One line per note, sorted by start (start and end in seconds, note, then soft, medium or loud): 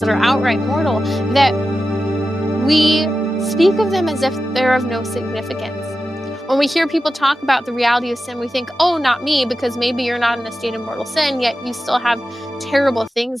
0.00 6.41 G2 medium
0.00 6.40 A3 medium
0.00 8.20 D4 medium
0.00 8.13 G4 medium
0.00 1.27 C5 medium
0.00 6.43 E6 medium
0.97 13.08 D5 medium
6.40 13.08 G2 medium
6.40 13.08 B3 medium
6.40 13.08 D6 medium
6.86 13.08 E4 medium
7.20 13.08 A4 medium